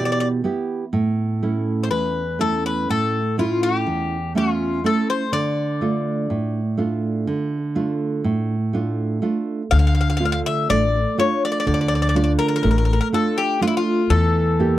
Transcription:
Already playing: B2 B3 E4 G4
0.05 D5
0.12 D5
0.20 D5
0.44 B3 E4 G4
0.93 A2
1.43 A3 C#4 E4
1.83 C5
1.91 E2 B4
2.39 A3 C#4 E4 A4
2.66 B4
2.89 A2 A4
3.38 A3 C#4 E4 F4
3.63 G4
3.87 E2
4.35 A3 C#4 F4 E5
4.84 A3 C#4 E4 A4
5.10 C5
5.32 D3 D5
5.81 A3 D4 F4
6.30 A2
6.77 A3 D4 F4
7.27 D3
7.75 A3 D4 F4
8.24 A2
8.73 A3 D4 F4
9.22 A3 D4 F4
9.71 D2 D3 F5
9.79 F5
9.87 F5
9.95 F5
10.01 F5
10.10 F5
10.17 A3 D4 F4 F5
10.25 F5
10.32 F5
10.46 E5
10.69 A1 A3 D5
11.18 A3 D4 F4 C#5
11.45 D5
11.52 D5
11.60 D5
11.66 D2 D3 D5
11.74 D5
11.81 D5
11.88 D5
11.95 D5
12.02 D5
12.09 D5
12.15 A3 D4 F4 D5
12.24 D5
12.39 A#4
12.48 A#4
12.56 A#4
12.63 A1 A3 A#4
12.71 A#4
12.78 A#4
12.85 A#4
12.93 A#4
13.01 A#4
13.12 A3 D4 F4 A4
13.38 G4
13.61 A3 D4 F4
13.67 E4
13.77 F4
14.10 E2 E3 A4
14.60 A#3 E4 G4

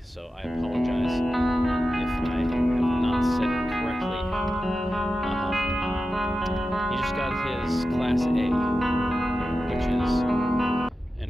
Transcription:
0.44 E2
0.75 B2
1.05 E3
1.34 B3
1.65 D#4
1.94 G#4
2.22 E2
2.52 B2
2.82 E3
3.13 B3
3.42 D#4
3.72 G#4
4.02 F#3
4.32 G#3
4.63 F#3
4.92 G#3
5.23 C#4
5.52 G#4
5.82 F#3
6.12 G#3
6.42 F#3
6.72 G#3
7.03 C#4
7.31 G#4
7.63 E2
7.92 B2
8.21 D#3
8.52 G#3
8.81 B3
9.11 G#4
9.40 E2
9.70 B2
10.00 D#3
10.29 G#3
10.59 B3

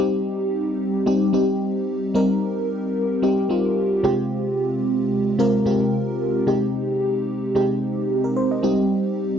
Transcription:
Already playing: G3
0.00 C4 D#4 G4
1.06 G3 C4 D#4 G4
1.33 G3 C4 D#4 G4
2.14 G3 C4 D#4 A#4
3.22 G3 C4 D#4 G4
3.49 G3 C4 D#4 F4
4.03 C3 G#3 C4 F4 G4
5.38 C3 G#3 C4 F4 A#4
5.65 C3 G#3 C4 F4 G4
6.47 C3 G#3 C4 D#4 G4
7.55 C3 G#3 C4 D#4 G4
8.24 A#4
8.36 C5
8.51 D#5
8.63 G3 C4 D#4 G4

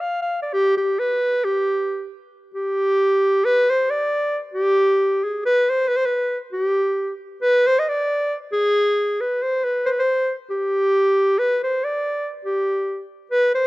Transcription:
0.00 F5
0.22 F5
0.42 D5
0.53 G4
0.77 G4
0.99 B4
1.45 G4
2.54 G4
3.45 B4
3.70 C5
3.90 D5
4.54 G4
5.24 G#4
5.46 B4
5.70 C5
5.88 B4
5.96 C5
6.06 B4
6.53 G4
7.41 B4
7.67 C5
7.79 D#5
7.89 D5
8.52 G#4
9.21 B4
9.42 C5
9.64 B4
9.86 B4 C5
9.99 C5
10.50 G4
11.39 B4
11.63 C5
11.84 D5
12.45 G4
13.31 B4
13.55 C5

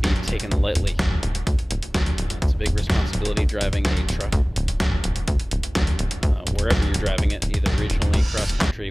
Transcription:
0.04 D2, kick, snare, closed hi-hat
0.16 closed hi-hat
0.28 D1, closed hi-hat
0.40 closed hi-hat
0.51 D2, kick, closed hi-hat
0.75 D1, closed hi-hat
0.87 closed hi-hat
0.99 D2, kick, snare, closed hi-hat
1.23 D1, closed hi-hat
1.35 closed hi-hat
1.47 D2, kick, closed hi-hat
1.59 closed hi-hat
1.71 D1, closed hi-hat
1.83 closed hi-hat
1.94 D2, kick, snare, closed hi-hat
2.06 closed hi-hat
2.18 D1, closed hi-hat
2.30 closed hi-hat
2.42 D2, kick, closed hi-hat
2.66 D1, closed hi-hat
2.78 closed hi-hat
2.90 D2, kick, snare, closed hi-hat
3.13 D1, closed hi-hat
3.25 closed hi-hat
3.37 D2, kick, closed hi-hat
3.49 closed hi-hat
3.61 D1, closed hi-hat
3.73 kick, closed hi-hat
3.85 D2, kick, snare, closed hi-hat
3.97 closed hi-hat
4.09 D1, closed hi-hat
4.21 closed hi-hat
4.32 D2, kick, closed hi-hat
4.56 D1, closed hi-hat
4.68 closed hi-hat
4.80 D2, kick, snare, closed hi-hat
5.04 D1, closed hi-hat
5.16 closed hi-hat
5.28 D2, kick, closed hi-hat
5.40 closed hi-hat
5.51 D1, closed hi-hat
5.63 closed hi-hat
5.75 D2, kick, snare, closed hi-hat
5.87 closed hi-hat
5.99 D1, closed hi-hat
6.11 closed hi-hat
6.23 D2, kick, closed hi-hat
6.47 D1, closed hi-hat
6.59 closed hi-hat
6.70 D2, kick, snare, closed hi-hat
6.82 closed hi-hat
6.94 D1, closed hi-hat
7.06 closed hi-hat
7.18 D2, kick, closed hi-hat
7.30 closed hi-hat
7.42 D1, closed hi-hat
7.54 kick, closed hi-hat
7.66 D2, kick, snare, closed hi-hat, high tom
7.78 closed hi-hat, high tom
7.90 D1, closed hi-hat
8.02 closed hi-hat, mid tom
8.14 D2, kick, closed hi-hat, crash
8.37 D1, open hi-hat
8.49 closed hi-hat
8.61 D2, kick, snare, clap, closed hi-hat

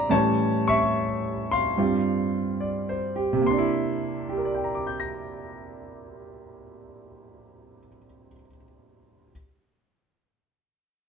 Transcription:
Already playing: G2 D3 F3 C4 D5 E5 A#5 C6
0.09 A2 E3 G3 C#4 C#5 A5
0.68 E5 C#6
1.52 F5 C6
1.77 G2 G3 C4 F4
2.61 D5
2.89 C5
3.16 G4
3.33 C3
3.42 A#3
3.47 D4 C6
3.58 E4
4.29 G4
4.37 A#4
4.45 D5
4.55 G5
4.64 A#5
4.75 D6
4.87 G6
5.00 A#6

